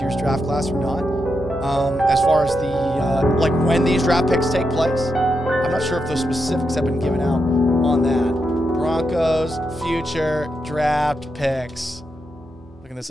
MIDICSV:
0, 0, Header, 1, 2, 480
1, 0, Start_track
1, 0, Key_signature, 1, "minor"
1, 0, Tempo, 993377
1, 118, Time_signature, 3, 2, 24, 8
1, 1557, Tempo, 1063830
1, 2037, Tempo, 1171875
1, 2517, Tempo, 1348315
1, 2997, Tempo, 1257862
1, 5356, End_track
2, 0, Start_track
2, 0, Title_t, "Grand piano"
2, 0, Program_c, 0, 0
2, 0, Control_c, 0, 64, 127
2, 0, Note_on_c, 0, 28, 61
2, 0, Note_on_c, 0, 61, 46
2, 0, Note_on_c, 0, 71, 46
2, 0, Note_on_c, 0, 73, 53
2, 0, Note_on_c, 0, 76, 52
2, 0, Note_on_c, 0, 79, 61
2, 7, Note_on_c, 0, 35, 45
2, 73, Note_off_c, 0, 61, 0
2, 99, Note_off_c, 0, 28, 0
2, 123, Note_off_c, 0, 35, 0
2, 126, Note_on_c, 0, 28, 63
2, 129, Note_off_c, 0, 71, 0
2, 129, Control_c, 0, 64, 0
2, 131, Note_off_c, 0, 73, 0
2, 132, Note_off_c, 0, 76, 0
2, 133, Note_off_c, 0, 79, 0
2, 221, Control_c, 0, 64, 127
2, 243, Note_on_c, 0, 35, 51
2, 360, Note_on_c, 0, 61, 52
2, 433, Note_off_c, 0, 35, 0
2, 484, Note_on_c, 0, 67, 56
2, 552, Note_off_c, 0, 61, 0
2, 606, Note_on_c, 0, 71, 57
2, 675, Note_off_c, 0, 67, 0
2, 725, Note_on_c, 0, 76, 65
2, 796, Note_off_c, 0, 71, 0
2, 850, Note_on_c, 0, 73, 60
2, 915, Note_off_c, 0, 76, 0
2, 963, Note_on_c, 0, 79, 74
2, 1037, Note_off_c, 0, 73, 0
2, 1078, Note_on_c, 0, 73, 63
2, 1152, Note_off_c, 0, 79, 0
2, 1203, Note_on_c, 0, 71, 60
2, 1269, Note_off_c, 0, 73, 0
2, 1321, Note_on_c, 0, 61, 56
2, 1390, Note_off_c, 0, 71, 0
2, 1443, Note_on_c, 0, 35, 60
2, 1510, Note_off_c, 0, 61, 0
2, 1542, Note_off_c, 0, 28, 0
2, 1558, Note_on_c, 0, 28, 83
2, 1561, Note_off_c, 0, 35, 0
2, 1565, Control_c, 0, 64, 0
2, 1643, Control_c, 0, 64, 127
2, 1680, Note_on_c, 0, 40, 58
2, 1796, Note_on_c, 0, 60, 69
2, 1868, Note_off_c, 0, 40, 0
2, 1917, Note_on_c, 0, 66, 69
2, 1990, Note_off_c, 0, 60, 0
2, 2042, Note_on_c, 0, 69, 71
2, 2107, Note_off_c, 0, 66, 0
2, 2157, Note_on_c, 0, 76, 69
2, 2225, Note_off_c, 0, 69, 0
2, 2269, Note_on_c, 0, 72, 65
2, 2344, Note_off_c, 0, 76, 0
2, 2391, Note_on_c, 0, 78, 87
2, 2466, Note_off_c, 0, 72, 0
2, 2518, Note_on_c, 0, 84, 53
2, 2519, Note_on_c, 0, 72, 68
2, 2529, Note_on_c, 0, 90, 51
2, 2539, Note_on_c, 0, 93, 54
2, 2586, Note_off_c, 0, 78, 0
2, 2634, Note_on_c, 0, 69, 59
2, 2707, Note_off_c, 0, 72, 0
2, 2762, Note_on_c, 0, 60, 56
2, 2833, Note_off_c, 0, 69, 0
2, 2881, Note_on_c, 0, 40, 52
2, 2954, Note_off_c, 0, 60, 0
2, 2983, Note_off_c, 0, 84, 0
2, 2984, Note_off_c, 0, 28, 0
2, 2989, Note_off_c, 0, 90, 0
2, 2994, Note_off_c, 0, 93, 0
2, 2997, Note_off_c, 0, 40, 0
2, 2999, Note_on_c, 0, 28, 58
2, 3008, Control_c, 0, 64, 0
2, 3079, Note_on_c, 0, 35, 60
2, 3091, Control_c, 0, 64, 127
2, 3158, Note_on_c, 0, 40, 58
2, 3247, Note_on_c, 0, 47, 58
2, 3332, Note_on_c, 0, 52, 59
2, 3423, Note_on_c, 0, 55, 55
2, 3515, Note_on_c, 0, 59, 51
2, 3614, Note_on_c, 0, 64, 54
2, 3715, Note_on_c, 0, 66, 55
2, 3821, Note_on_c, 0, 71, 51
2, 3924, Note_on_c, 0, 76, 46
2, 4030, Note_on_c, 0, 78, 48
2, 4144, Note_on_c, 0, 83, 44
2, 4370, Note_off_c, 0, 28, 0
2, 4450, Note_off_c, 0, 35, 0
2, 4530, Note_off_c, 0, 40, 0
2, 4618, Note_off_c, 0, 47, 0
2, 4703, Note_off_c, 0, 52, 0
2, 4795, Note_off_c, 0, 55, 0
2, 4887, Note_off_c, 0, 59, 0
2, 4986, Note_off_c, 0, 64, 0
2, 4987, Note_off_c, 0, 78, 0
2, 4987, Note_off_c, 0, 83, 0
2, 4988, Note_off_c, 0, 66, 0
2, 4988, Note_off_c, 0, 76, 0
2, 4990, Note_off_c, 0, 71, 0
2, 5278, Control_c, 0, 64, 0
2, 5356, End_track
0, 0, End_of_file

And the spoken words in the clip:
year's draft class or not. Um, as far as the uh, like when these draft picks take place, I'm not sure if those specifics have been given out on that. Broncos future draft picks. Looking this